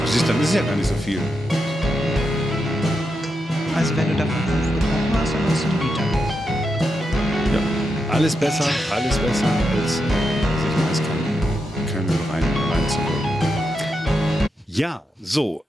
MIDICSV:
0, 0, Header, 1, 5, 480
1, 0, Start_track
1, 0, Key_signature, 4, "minor"
1, 0, Tempo, 661521
1, 1571, Time_signature, 4, 2, 24, 8
1, 10510, End_track
2, 0, Start_track
2, 0, Title_t, "Lead electric guitar"
2, 0, Program_c, 0, 29
2, 137, Note_on_c, 0, 75, 106
2, 483, Note_off_c, 0, 75, 0
2, 1090, Note_on_c, 0, 73, 88
2, 1315, Note_off_c, 0, 73, 0
2, 1324, Note_on_c, 0, 73, 102
2, 1560, Note_off_c, 0, 73, 0
2, 1569, Note_on_c, 0, 68, 102
2, 1803, Note_off_c, 0, 68, 0
2, 1824, Note_on_c, 0, 64, 102
2, 2749, Note_off_c, 0, 64, 0
2, 4219, Note_on_c, 0, 85, 113
2, 4336, Note_off_c, 0, 85, 0
2, 4336, Note_on_c, 0, 83, 86
2, 4454, Note_off_c, 0, 83, 0
2, 4454, Note_on_c, 0, 80, 96
2, 4569, Note_off_c, 0, 80, 0
2, 4571, Note_on_c, 0, 79, 102
2, 4687, Note_off_c, 0, 79, 0
2, 4700, Note_on_c, 0, 78, 88
2, 4812, Note_off_c, 0, 78, 0
2, 4812, Note_on_c, 0, 76, 99
2, 4947, Note_off_c, 0, 76, 0
2, 4947, Note_on_c, 0, 73, 84
2, 5055, Note_off_c, 0, 73, 0
2, 5090, Note_on_c, 0, 71, 95
2, 5208, Note_off_c, 0, 71, 0
2, 5208, Note_on_c, 0, 68, 102
2, 5306, Note_off_c, 0, 68, 0
2, 5320, Note_on_c, 0, 66, 97
2, 5434, Note_off_c, 0, 66, 0
2, 5434, Note_on_c, 0, 64, 117
2, 5655, Note_off_c, 0, 64, 0
2, 6136, Note_on_c, 0, 78, 116
2, 6245, Note_on_c, 0, 73, 89
2, 6250, Note_off_c, 0, 78, 0
2, 6369, Note_off_c, 0, 73, 0
2, 6369, Note_on_c, 0, 71, 106
2, 6486, Note_off_c, 0, 71, 0
2, 6492, Note_on_c, 0, 78, 105
2, 6601, Note_on_c, 0, 73, 90
2, 6608, Note_off_c, 0, 78, 0
2, 6720, Note_off_c, 0, 73, 0
2, 6720, Note_on_c, 0, 71, 98
2, 6841, Note_off_c, 0, 71, 0
2, 6841, Note_on_c, 0, 78, 97
2, 6955, Note_on_c, 0, 73, 93
2, 6962, Note_off_c, 0, 78, 0
2, 7071, Note_off_c, 0, 73, 0
2, 7074, Note_on_c, 0, 71, 103
2, 7314, Note_off_c, 0, 71, 0
2, 7328, Note_on_c, 0, 75, 116
2, 7562, Note_off_c, 0, 75, 0
2, 9116, Note_on_c, 0, 85, 110
2, 9223, Note_off_c, 0, 85, 0
2, 9226, Note_on_c, 0, 83, 87
2, 9363, Note_off_c, 0, 83, 0
2, 9363, Note_on_c, 0, 80, 86
2, 9483, Note_off_c, 0, 80, 0
2, 9489, Note_on_c, 0, 83, 93
2, 9606, Note_off_c, 0, 83, 0
2, 9614, Note_on_c, 0, 80, 82
2, 9729, Note_off_c, 0, 80, 0
2, 9729, Note_on_c, 0, 79, 96
2, 9846, Note_off_c, 0, 79, 0
2, 9850, Note_on_c, 0, 78, 90
2, 9975, Note_off_c, 0, 78, 0
2, 9975, Note_on_c, 0, 76, 89
2, 10106, Note_off_c, 0, 76, 0
2, 10106, Note_on_c, 0, 78, 84
2, 10203, Note_on_c, 0, 73, 111
2, 10215, Note_off_c, 0, 78, 0
2, 10510, Note_off_c, 0, 73, 0
2, 10510, End_track
3, 0, Start_track
3, 0, Title_t, "Distorted electric guitar"
3, 0, Program_c, 1, 30
3, 0, Note_on_c, 1, 39, 96
3, 0, Note_on_c, 1, 46, 89
3, 0, Note_on_c, 1, 51, 105
3, 482, Note_off_c, 1, 39, 0
3, 486, Note_off_c, 1, 46, 0
3, 489, Note_off_c, 1, 51, 0
3, 494, Note_on_c, 1, 37, 72
3, 494, Note_on_c, 1, 44, 85
3, 685, Note_off_c, 1, 37, 0
3, 685, Note_off_c, 1, 44, 0
3, 851, Note_on_c, 1, 37, 65
3, 856, Note_on_c, 1, 44, 76
3, 1043, Note_off_c, 1, 37, 0
3, 1045, Note_off_c, 1, 44, 0
3, 1330, Note_on_c, 1, 37, 93
3, 1334, Note_on_c, 1, 44, 107
3, 1341, Note_on_c, 1, 49, 118
3, 1918, Note_off_c, 1, 37, 0
3, 1918, Note_off_c, 1, 44, 0
3, 1926, Note_on_c, 1, 37, 68
3, 1927, Note_on_c, 1, 44, 75
3, 1928, Note_off_c, 1, 49, 0
3, 2120, Note_off_c, 1, 37, 0
3, 2121, Note_off_c, 1, 44, 0
3, 2764, Note_on_c, 1, 40, 91
3, 2771, Note_on_c, 1, 47, 99
3, 2880, Note_off_c, 1, 40, 0
3, 2884, Note_off_c, 1, 47, 0
3, 2893, Note_on_c, 1, 37, 88
3, 2897, Note_on_c, 1, 44, 104
3, 2902, Note_on_c, 1, 49, 113
3, 3124, Note_off_c, 1, 37, 0
3, 3126, Note_off_c, 1, 44, 0
3, 3129, Note_off_c, 1, 49, 0
3, 3131, Note_on_c, 1, 47, 81
3, 3139, Note_on_c, 1, 54, 92
3, 3239, Note_off_c, 1, 47, 0
3, 3245, Note_off_c, 1, 54, 0
3, 3245, Note_on_c, 1, 40, 96
3, 3248, Note_on_c, 1, 47, 98
3, 3253, Note_on_c, 1, 52, 100
3, 3481, Note_off_c, 1, 40, 0
3, 3482, Note_off_c, 1, 47, 0
3, 3485, Note_off_c, 1, 52, 0
3, 3486, Note_on_c, 1, 37, 94
3, 3493, Note_on_c, 1, 44, 102
3, 3496, Note_on_c, 1, 49, 110
3, 3721, Note_off_c, 1, 37, 0
3, 3724, Note_off_c, 1, 44, 0
3, 3726, Note_off_c, 1, 49, 0
3, 3734, Note_on_c, 1, 39, 99
3, 3737, Note_on_c, 1, 46, 98
3, 3741, Note_on_c, 1, 51, 97
3, 4325, Note_off_c, 1, 39, 0
3, 4326, Note_off_c, 1, 46, 0
3, 4329, Note_off_c, 1, 51, 0
3, 4342, Note_on_c, 1, 37, 64
3, 4347, Note_on_c, 1, 44, 77
3, 4528, Note_off_c, 1, 37, 0
3, 4531, Note_off_c, 1, 44, 0
3, 4708, Note_on_c, 1, 37, 65
3, 4709, Note_on_c, 1, 44, 76
3, 4891, Note_off_c, 1, 37, 0
3, 4892, Note_off_c, 1, 44, 0
3, 5170, Note_on_c, 1, 37, 96
3, 5180, Note_on_c, 1, 44, 95
3, 5183, Note_on_c, 1, 49, 108
3, 5763, Note_off_c, 1, 37, 0
3, 5768, Note_off_c, 1, 44, 0
3, 5770, Note_off_c, 1, 49, 0
3, 5778, Note_on_c, 1, 37, 73
3, 5783, Note_on_c, 1, 44, 78
3, 5966, Note_off_c, 1, 37, 0
3, 5969, Note_off_c, 1, 44, 0
3, 6609, Note_on_c, 1, 40, 102
3, 6617, Note_on_c, 1, 47, 110
3, 6722, Note_off_c, 1, 40, 0
3, 6726, Note_off_c, 1, 47, 0
3, 6732, Note_on_c, 1, 37, 99
3, 6737, Note_on_c, 1, 44, 105
3, 6746, Note_on_c, 1, 49, 98
3, 6964, Note_off_c, 1, 37, 0
3, 6966, Note_off_c, 1, 44, 0
3, 6971, Note_off_c, 1, 49, 0
3, 6971, Note_on_c, 1, 47, 79
3, 6979, Note_on_c, 1, 54, 105
3, 7083, Note_off_c, 1, 47, 0
3, 7087, Note_off_c, 1, 54, 0
3, 7096, Note_on_c, 1, 40, 96
3, 7103, Note_on_c, 1, 47, 114
3, 7107, Note_on_c, 1, 52, 99
3, 7326, Note_off_c, 1, 40, 0
3, 7329, Note_off_c, 1, 47, 0
3, 7331, Note_off_c, 1, 52, 0
3, 7338, Note_on_c, 1, 37, 99
3, 7341, Note_on_c, 1, 44, 96
3, 7348, Note_on_c, 1, 49, 112
3, 7567, Note_off_c, 1, 37, 0
3, 7568, Note_off_c, 1, 44, 0
3, 7572, Note_off_c, 1, 49, 0
3, 7582, Note_on_c, 1, 39, 88
3, 7586, Note_on_c, 1, 46, 101
3, 7591, Note_on_c, 1, 51, 104
3, 8169, Note_off_c, 1, 39, 0
3, 8171, Note_off_c, 1, 46, 0
3, 8172, Note_on_c, 1, 37, 73
3, 8173, Note_off_c, 1, 51, 0
3, 8176, Note_on_c, 1, 44, 74
3, 8363, Note_off_c, 1, 37, 0
3, 8365, Note_off_c, 1, 44, 0
3, 8538, Note_on_c, 1, 37, 64
3, 8539, Note_on_c, 1, 44, 79
3, 8726, Note_off_c, 1, 37, 0
3, 8726, Note_off_c, 1, 44, 0
3, 9017, Note_on_c, 1, 37, 96
3, 9022, Note_on_c, 1, 44, 98
3, 9026, Note_on_c, 1, 49, 110
3, 9602, Note_off_c, 1, 37, 0
3, 9607, Note_off_c, 1, 44, 0
3, 9611, Note_off_c, 1, 49, 0
3, 9611, Note_on_c, 1, 37, 71
3, 9616, Note_on_c, 1, 44, 75
3, 9802, Note_off_c, 1, 37, 0
3, 9805, Note_off_c, 1, 44, 0
3, 10206, Note_on_c, 1, 44, 96
3, 10212, Note_on_c, 1, 51, 114
3, 10218, Note_on_c, 1, 56, 114
3, 10441, Note_off_c, 1, 44, 0
3, 10444, Note_off_c, 1, 51, 0
3, 10447, Note_off_c, 1, 56, 0
3, 10449, Note_on_c, 1, 37, 95
3, 10453, Note_on_c, 1, 44, 106
3, 10510, Note_off_c, 1, 37, 0
3, 10510, Note_off_c, 1, 44, 0
3, 10510, End_track
4, 0, Start_track
4, 0, Title_t, "Baritone saxophone"
4, 0, Program_c, 2, 67
4, 0, Note_on_c, 2, 39, 115
4, 463, Note_off_c, 2, 39, 0
4, 483, Note_on_c, 2, 37, 92
4, 710, Note_off_c, 2, 37, 0
4, 840, Note_on_c, 2, 37, 88
4, 1068, Note_off_c, 2, 37, 0
4, 1326, Note_on_c, 2, 37, 98
4, 1899, Note_off_c, 2, 37, 0
4, 1918, Note_on_c, 2, 37, 92
4, 2147, Note_off_c, 2, 37, 0
4, 2764, Note_on_c, 2, 40, 94
4, 2871, Note_off_c, 2, 40, 0
4, 2875, Note_on_c, 2, 37, 98
4, 3105, Note_off_c, 2, 37, 0
4, 3112, Note_on_c, 2, 47, 110
4, 3232, Note_off_c, 2, 47, 0
4, 3242, Note_on_c, 2, 40, 97
4, 3469, Note_off_c, 2, 40, 0
4, 3490, Note_on_c, 2, 37, 98
4, 3713, Note_off_c, 2, 37, 0
4, 3725, Note_on_c, 2, 39, 107
4, 4299, Note_off_c, 2, 39, 0
4, 4330, Note_on_c, 2, 37, 92
4, 4554, Note_off_c, 2, 37, 0
4, 4685, Note_on_c, 2, 37, 85
4, 4911, Note_off_c, 2, 37, 0
4, 5174, Note_on_c, 2, 37, 103
4, 5743, Note_off_c, 2, 37, 0
4, 5765, Note_on_c, 2, 37, 87
4, 5991, Note_off_c, 2, 37, 0
4, 6606, Note_on_c, 2, 40, 112
4, 6720, Note_off_c, 2, 40, 0
4, 6723, Note_on_c, 2, 37, 106
4, 6950, Note_off_c, 2, 37, 0
4, 6963, Note_on_c, 2, 47, 100
4, 7078, Note_off_c, 2, 47, 0
4, 7085, Note_on_c, 2, 40, 100
4, 7310, Note_off_c, 2, 40, 0
4, 7325, Note_on_c, 2, 37, 108
4, 7550, Note_off_c, 2, 37, 0
4, 7563, Note_on_c, 2, 39, 117
4, 8138, Note_off_c, 2, 39, 0
4, 8151, Note_on_c, 2, 37, 88
4, 8383, Note_off_c, 2, 37, 0
4, 8509, Note_on_c, 2, 37, 81
4, 8742, Note_off_c, 2, 37, 0
4, 9011, Note_on_c, 2, 37, 99
4, 9582, Note_off_c, 2, 37, 0
4, 9600, Note_on_c, 2, 37, 83
4, 9828, Note_off_c, 2, 37, 0
4, 10210, Note_on_c, 2, 44, 98
4, 10433, Note_off_c, 2, 44, 0
4, 10445, Note_on_c, 2, 37, 92
4, 10510, Note_off_c, 2, 37, 0
4, 10510, End_track
5, 0, Start_track
5, 0, Title_t, "Drums"
5, 136, Note_on_c, 9, 46, 76
5, 145, Note_on_c, 9, 38, 118
5, 209, Note_off_c, 9, 46, 0
5, 218, Note_off_c, 9, 38, 0
5, 611, Note_on_c, 9, 36, 100
5, 617, Note_on_c, 9, 46, 63
5, 684, Note_off_c, 9, 36, 0
5, 689, Note_off_c, 9, 46, 0
5, 1090, Note_on_c, 9, 46, 69
5, 1098, Note_on_c, 9, 38, 116
5, 1162, Note_off_c, 9, 46, 0
5, 1171, Note_off_c, 9, 38, 0
5, 1329, Note_on_c, 9, 36, 101
5, 1401, Note_off_c, 9, 36, 0
5, 1568, Note_on_c, 9, 36, 106
5, 1568, Note_on_c, 9, 46, 59
5, 1640, Note_off_c, 9, 36, 0
5, 1640, Note_off_c, 9, 46, 0
5, 2047, Note_on_c, 9, 46, 64
5, 2056, Note_on_c, 9, 38, 121
5, 2120, Note_off_c, 9, 46, 0
5, 2129, Note_off_c, 9, 38, 0
5, 2536, Note_on_c, 9, 38, 70
5, 2609, Note_off_c, 9, 38, 0
5, 2659, Note_on_c, 9, 38, 68
5, 2731, Note_off_c, 9, 38, 0
5, 2889, Note_on_c, 9, 48, 77
5, 2962, Note_off_c, 9, 48, 0
5, 3007, Note_on_c, 9, 47, 91
5, 3079, Note_off_c, 9, 47, 0
5, 3251, Note_on_c, 9, 43, 97
5, 3324, Note_off_c, 9, 43, 0
5, 3370, Note_on_c, 9, 43, 94
5, 3443, Note_off_c, 9, 43, 0
5, 3489, Note_on_c, 9, 49, 98
5, 3490, Note_on_c, 9, 36, 110
5, 3562, Note_off_c, 9, 49, 0
5, 3563, Note_off_c, 9, 36, 0
5, 3730, Note_on_c, 9, 36, 106
5, 3802, Note_off_c, 9, 36, 0
5, 3967, Note_on_c, 9, 46, 72
5, 3976, Note_on_c, 9, 38, 119
5, 4040, Note_off_c, 9, 46, 0
5, 4049, Note_off_c, 9, 38, 0
5, 4452, Note_on_c, 9, 36, 107
5, 4453, Note_on_c, 9, 46, 62
5, 4525, Note_off_c, 9, 36, 0
5, 4525, Note_off_c, 9, 46, 0
5, 4930, Note_on_c, 9, 46, 66
5, 4938, Note_on_c, 9, 38, 117
5, 5002, Note_off_c, 9, 46, 0
5, 5011, Note_off_c, 9, 38, 0
5, 5171, Note_on_c, 9, 36, 107
5, 5244, Note_off_c, 9, 36, 0
5, 5412, Note_on_c, 9, 36, 101
5, 5413, Note_on_c, 9, 46, 58
5, 5485, Note_off_c, 9, 36, 0
5, 5486, Note_off_c, 9, 46, 0
5, 5892, Note_on_c, 9, 46, 69
5, 5901, Note_on_c, 9, 38, 116
5, 5965, Note_off_c, 9, 46, 0
5, 5974, Note_off_c, 9, 38, 0
5, 6367, Note_on_c, 9, 46, 57
5, 6439, Note_off_c, 9, 46, 0
5, 6609, Note_on_c, 9, 36, 110
5, 6682, Note_off_c, 9, 36, 0
5, 6848, Note_on_c, 9, 46, 66
5, 6856, Note_on_c, 9, 38, 125
5, 6920, Note_off_c, 9, 46, 0
5, 6929, Note_off_c, 9, 38, 0
5, 6967, Note_on_c, 9, 36, 116
5, 7039, Note_off_c, 9, 36, 0
5, 7325, Note_on_c, 9, 46, 61
5, 7326, Note_on_c, 9, 36, 114
5, 7398, Note_off_c, 9, 46, 0
5, 7399, Note_off_c, 9, 36, 0
5, 7566, Note_on_c, 9, 36, 116
5, 7639, Note_off_c, 9, 36, 0
5, 7802, Note_on_c, 9, 46, 74
5, 7810, Note_on_c, 9, 38, 114
5, 7874, Note_off_c, 9, 46, 0
5, 7883, Note_off_c, 9, 38, 0
5, 8286, Note_on_c, 9, 46, 62
5, 8287, Note_on_c, 9, 36, 109
5, 8359, Note_off_c, 9, 46, 0
5, 8360, Note_off_c, 9, 36, 0
5, 8765, Note_on_c, 9, 46, 68
5, 8773, Note_on_c, 9, 38, 119
5, 8837, Note_off_c, 9, 46, 0
5, 8846, Note_off_c, 9, 38, 0
5, 9009, Note_on_c, 9, 36, 103
5, 9081, Note_off_c, 9, 36, 0
5, 9249, Note_on_c, 9, 36, 98
5, 9249, Note_on_c, 9, 46, 62
5, 9321, Note_off_c, 9, 46, 0
5, 9322, Note_off_c, 9, 36, 0
5, 9727, Note_on_c, 9, 46, 67
5, 9736, Note_on_c, 9, 38, 120
5, 9800, Note_off_c, 9, 46, 0
5, 9808, Note_off_c, 9, 38, 0
5, 10209, Note_on_c, 9, 36, 100
5, 10212, Note_on_c, 9, 46, 60
5, 10282, Note_off_c, 9, 36, 0
5, 10285, Note_off_c, 9, 46, 0
5, 10450, Note_on_c, 9, 36, 105
5, 10510, Note_off_c, 9, 36, 0
5, 10510, End_track
0, 0, End_of_file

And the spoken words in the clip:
Also siehst, dann ist es ja gar nicht so viel. Nee. Also wenn du davon fünf getrunken hast, dann hast du einen Liter jetzt. Ja. Alles besser, alles besser, als äh, sich Maiskernöl rein, reinzuwirken. Ja, so.